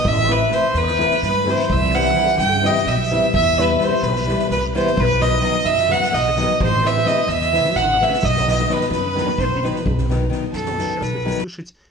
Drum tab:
SD |--o-o-ooooo-oo|--ooooo-ooo-o-|--o-o-ooooo-oo|--o-o-ooooo-o-|
BD |o-------------|o-------------|o-------------|o-------------|

SD |--o-o-ooooo-oo|-oooooo-o-o-oo|-oo-o-ooo-o-oo|
BD |o-------------|o---------o---|o-------------|